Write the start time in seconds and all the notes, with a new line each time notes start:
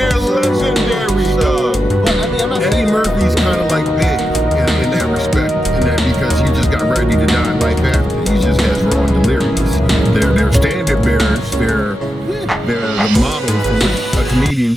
Already playing: G3 D4 F#4 B4 D5
0.11 G1 B4, kick, closed hi-hat
0.27 G4, closed hi-hat
0.43 G2 F#4, closed hi-hat
0.60 G1, closed hi-hat
0.76 G1, snare, closed hi-hat
0.92 closed hi-hat, mid tom
1.09 G1, closed hi-hat
1.25 G1, closed hi-hat
1.41 G1, kick, closed hi-hat
1.58 closed hi-hat
1.74 G1 B4, closed hi-hat
1.90 G2, closed hi-hat
2.06 D1, snare, closed hi-hat
2.23 snare, closed hi-hat, mid tom
2.39 G1, closed hi-hat
2.55 G2, closed hi-hat, mid tom
2.72 D#2 D#3 A#3 D#4 F#4 A#4 D#5, kick, closed hi-hat
2.88 closed hi-hat
3.04 D#1 D#5, closed hi-hat
3.21 D#2 D#3 A#3 D#4 F#4 A#4 D#5, closed hi-hat
3.37 D#2, snare, closed hi-hat
3.53 closed hi-hat
3.69 D#2 D#3 A#3 D#4 F#4 A#4 D#5, closed hi-hat
3.86 D#2, closed hi-hat
4.02 D#2 F#5, kick, closed hi-hat
4.19 D#3 A#3 D#4 F#4 A#4 D#5, snare, closed hi-hat
4.35 A#1 D#5, closed hi-hat
4.51 D#2, closed hi-hat
4.67 D#2 D#3 A#3 D#4 F#4 A#4 F#5, snare, closed hi-hat
4.84 closed hi-hat
5.00 D#2 D#3 A#3 D#4 F#4 A#4 C#5 D#5, closed hi-hat
5.16 D#2, closed hi-hat
5.33 D#2 D#3 A#3 D#4 F#4 A#4 D#5, kick, closed hi-hat
5.49 closed hi-hat
5.65 D#1 D#5, closed hi-hat
5.82 D#2 D#3 A#3 D#4 F#4 A#4 D#5, closed hi-hat
5.98 D#2 C#5, snare, closed hi-hat
6.14 closed hi-hat
6.30 D#2 D#3 A#3 D#4 F#4 A#4 D#5, closed hi-hat
6.47 D#2, closed hi-hat
6.63 D#2 D#5, kick, closed hi-hat
6.79 D#3 A#3 D#4 F#4 A#4 D#5, closed hi-hat
6.96 A#1 F#4, closed hi-hat
7.12 D#2, closed hi-hat
7.28 D#2 D#3 A#3 D#4 F#4 A#4 F#5, snare, closed hi-hat
7.45 closed hi-hat, mid tom
7.61 D#2 A#3 D#4 F#4 A#4 D#5, closed hi-hat
7.77 D#2, closed hi-hat, mid tom
7.94 C#2 C#3 G#3 C#4 E4 G#4 C#5, kick, closed hi-hat
8.10 closed hi-hat
8.26 G#1 B4, closed hi-hat
8.42 C#2 C#3 G#3 C#4 E4 G#4 C#5, closed hi-hat
8.59 C#2, snare, closed hi-hat
8.75 closed hi-hat
8.91 C#2 C#3 G#3 C#4 E4 G#4 C#5, closed hi-hat
9.08 C#2, closed hi-hat
9.24 C#2 A#4, kick, closed hi-hat
9.40 C#3 G#3 C#4 E4 G#4 C#5, snare, closed hi-hat
9.57 G#1, closed hi-hat
9.73 C#2, closed hi-hat
9.89 C#2 C#3 G#3 C#4 E4 G#4 A#4 D#5, snare, closed hi-hat
10.05 closed hi-hat
10.22 C#2 C#3 G#3 C#4 E4 G#4 B4 C#5, closed hi-hat
10.38 C#2, closed hi-hat
10.54 C#2 C#3 G#3 C#4 E4 G#4 A#4 C#5, kick, closed hi-hat
10.71 closed hi-hat
10.87 G#1, closed hi-hat
11.03 C#2 C#3 G#3 C#4 E4 G#4 C#5, closed hi-hat
11.20 C#2, snare, closed hi-hat
11.36 closed hi-hat
11.52 C#2 C#3 G#3 C#4 E4 G#4 C#5, closed hi-hat
11.69 C#2, closed hi-hat
11.85 reverse cymbal
12.01 C#3 G#3 C#4 E4 G#4 C#5
12.50 C#3 G#3 C#4 E4 G#4 D#5, clap
12.83 G#2 G#3 C#4 E4 G#4 C#5
12.99 clap
13.15 G#1 G#2 G#3 B3 D#4 F#4 G#4 B4, kick, closed hi-hat, crash
13.32 closed hi-hat
13.48 G#2, closed hi-hat
13.64 G#1 G#2 B3 D#4 F#4 G#4 B4, closed hi-hat
13.81 G#1, snare, closed hi-hat
13.97 closed hi-hat
14.13 G#1 G#2 B3 D#4 F#4 G#4 B4, kick, closed hi-hat
14.29 G#1, closed hi-hat
14.46 G#1 F#4, kick, closed hi-hat